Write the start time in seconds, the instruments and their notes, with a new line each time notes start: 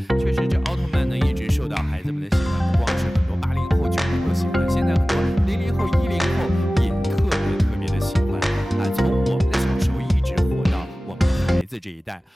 0.10 fingered electric bass C2, synth pluck G3 C4 F4 A#4
0.24 fingered electric bass C2
0.38 fingered electric bass C3, synth pluck G3 C4 F4 A#4
0.52 kick
0.66 fingered electric bass C2, finger snap
0.93 fingered electric bass C3, synth pluck G3 C4 F4 C5, kick
1.07 fingered electric bass C3
1.21 fingered electric bass D2, synth pluck F#3 C4 D4 A4, kick
1.49 fingered electric bass D3, kick
1.63 fingered electric bass D3
1.77 fingered electric bass D2, finger snap
2.04 fingered electric bass D3
2.32 fingered electric bass F1, synth pluck G3 C4 F4 C5, ambient pad G3 C4 F4, synth arpeggio sound F6, kick, crash
2.46 fingered electric bass F1, synth arpeggio sound C6
2.60 fingered electric bass F2, synth arpeggio sound G5
2.74 synth arpeggio sound F5, kick
2.87 fingered electric bass F1, synth pluck G3 C4 F4 C5, synth arpeggio sound F4, clap
3.01 synth arpeggio sound C4
3.15 fingered electric bass F2, synth arpeggio sound G3, kick
3.29 fingered electric bass F2
3.43 fingered electric bass F1
3.57 synth arpeggio sound C6
3.71 fingered electric bass F2, synth pluck G3 C4 F4 A4, synth arpeggio sound G5, kick
3.85 fingered electric bass F2, synth arpeggio sound F5
3.99 fingered electric bass F1, synth arpeggio sound F4, clap
4.13 synth arpeggio sound C4
4.26 fingered electric bass F2, synth arpeggio sound G3
4.40 synth arpeggio sound F3
4.54 fingered electric bass F1, synth pluck G3 C4 F4 C5, ambient pad G4, synth arpeggio sound F6
4.68 fingered electric bass F1, synth arpeggio sound C6
4.82 fingered electric bass F2, synth arpeggio sound G5
4.96 synth arpeggio sound F5, kick
5.10 fingered electric bass F1, synth pluck G3 C4 F4 A#4, synth arpeggio sound F4, clap
5.24 synth arpeggio sound C4
5.38 fingered electric bass F2, synth arpeggio sound G3, kick
5.52 fingered electric bass F2
5.66 fingered electric bass F1
5.79 synth arpeggio sound C6
5.93 fingered electric bass F2, synth pluck G3 C4 F4 C5, synth arpeggio sound G5, kick
6.07 fingered electric bass F2, synth arpeggio sound F5
6.21 fingered electric bass F1, synth arpeggio sound F4, clap
6.35 synth arpeggio sound C4
6.49 fingered electric bass F2, synth arpeggio sound G3
6.63 synth arpeggio sound F3
6.76 fingered electric bass G1, synth pluck G3 D4 F4 A#4, ambient pad D4 F4 A#4, synth arpeggio sound F5, kick, closed hi-hat
6.90 fingered electric bass G1, synth arpeggio sound D5
7.04 fingered electric bass G2, synth arpeggio sound A#4, closed hi-hat
7.18 synth arpeggio sound G4, kick
7.32 fingered electric bass G1, synth pluck G3 D4 F4 A#4, synth arpeggio sound F4, clap, closed hi-hat
7.46 synth arpeggio sound D4
7.60 fingered electric bass G2, synth arpeggio sound A#3, kick, closed hi-hat
7.74 fingered electric bass G2
7.88 fingered electric bass G1, closed hi-hat
8.02 synth arpeggio sound D5
8.15 fingered electric bass G2, synth pluck G3 D4 F4 A#4, synth arpeggio sound A#4, kick, closed hi-hat
8.29 fingered electric bass G2, synth arpeggio sound G4
8.43 fingered electric bass G1, synth arpeggio sound F4, clap, closed hi-hat
8.57 synth arpeggio sound D4
8.71 fingered electric bass G2, synth arpeggio sound A#3, closed hi-hat
8.85 synth arpeggio sound G3, closed hi-hat
8.98 fingered electric bass C2, ambient pad C3 A#3, synth pluck G3 C4 F4 A#4, synth arpeggio sound F5, closed hi-hat
9.13 fingered electric bass C2, synth arpeggio sound C5
9.26 fingered electric bass C3, synth arpeggio sound A#4, closed hi-hat
9.40 synth arpeggio sound G4, kick, closed hi-hat
9.54 fingered electric bass C2, synth pluck G3 C4 F4 A#4, synth arpeggio sound F4, clap, closed hi-hat
9.68 synth arpeggio sound C4
9.82 fingered electric bass C3, synth arpeggio sound A#3, kick, closed hi-hat
9.96 fingered electric bass C3
10.10 fingered electric bass C2, kick, closed hi-hat
10.24 synth arpeggio sound C5
10.37 fingered electric bass C3, synth pluck G3 C4 F4 A4, synth arpeggio sound A#4, kick, closed hi-hat
10.51 fingered electric bass C3, synth arpeggio sound G4
10.65 kick, snare
11.21 fingered electric bass F1, synth pluck G3 C4 F4 C5, kick, closed hi-hat, crash, tambourine, impact
11.35 fingered electric bass F1
11.48 fingered electric bass F2, synth pluck G3 C4 F4 C5, closed hi-hat, tambourine